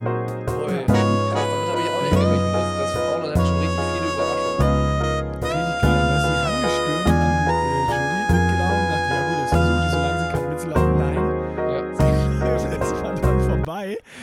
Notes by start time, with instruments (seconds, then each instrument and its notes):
Already playing: fingered electric bass A#2, tonewheel organ F#3 C4 D#4 G#4
0.06 grand piano F#4 A#4 C5, cajon slap
0.28 cajon slap
0.47 grand piano F#4 A#4 C5, cajon bass
0.68 cajon slap
0.88 fingered electric bass G#2, clean electric guitar C#3 G#3 B3 F4, tonewheel organ F3 B3 C#4 G#4, grand piano D#4 F4 B4, cajon bass
0.94 harmonica F#4 A#4 C#5
1.30 grand piano D#4 F4 C#5, cajon slap
1.35 harmonica F#4 G#4 B4
1.71 grand piano D#4 F4 B4, cajon slap
1.75 harmonica B4
2.11 fingered electric bass F#2, clean electric guitar C#3 G#3 B3 F4, grand piano D#4 F4 B4, cajon slap
2.16 harmonica D#5
2.54 grand piano D#4 F4 G#4
2.94 grand piano D#4 F4 B4, cajon bass
3.35 fingered electric bass F2, grand piano D#4 F4 B4, cajon bass
3.39 harmonica C#5
3.77 grand piano D#4 F4 G#4, cajon slap
4.19 grand piano D#4 F4 B4, cajon slap
4.58 fingered electric bass C#2, clean electric guitar C#3 G#3 B3 F4, grand piano D#4 F4 B4, cajon slap
4.62 harmonica D#5
5.00 grand piano D#4 F4 A#4, harmonica D#5, cajon slap
5.42 grand piano D#4 F4 B4, cajon bass
5.46 harmonica F5
5.83 fingered electric bass D2, clean electric guitar D3 G#3 B3 F4, tonewheel organ B3 D4 F4 G#4, grand piano F4 G#4 B4, cajon bass
6.24 grand piano F4 G#4 B4
6.51 harmonica D#5
6.63 grand piano F4 G#4 B4
7.05 fingered electric bass E2, clean electric guitar D3 G#3 B3 F4, grand piano F4 G#4 D5, cajon slap
7.10 harmonica G#5
7.46 grand piano F4 G#4 B4
7.50 harmonica A#5
7.88 grand piano F4 G#4 D5, cajon bass
7.92 harmonica G#5
8.29 fingered electric bass F2, grand piano F4 G#4 A#4, cajon bass
8.33 harmonica G#5
8.69 grand piano F4 G#4 B4
9.11 grand piano F4 G#4 B4, cajon slap
9.52 fingered electric bass E2, clean electric guitar D3 G#3 B3 F4, grand piano F4 G#4 B4, harmonica F5, cajon slap
9.93 grand piano F4 G#4 B4
10.34 grand piano F4 G#4 B4, cajon bass
10.75 fingered electric bass D#2, clean electric guitar G#2 F#3 C4 D#4, tonewheel organ F#3 C4 D#4 G#4, grand piano F#4 A#4 C5, cajon bass
11.16 grand piano F#4 A#4 C5, cajon slap
11.57 grand piano F#4 A#4 D#5, cajon slap
11.99 fingered electric bass C#2, clean electric guitar G#2 F#3 C4 D#4, grand piano F#4 A#4 D#5, cajon slap
12.41 grand piano F#4 A#4 D#5, cajon slap
12.81 grand piano F#4 A#4 C5, cajon bass
13.22 fingered electric bass C2, grand piano F#4 A#4 C5, cajon bass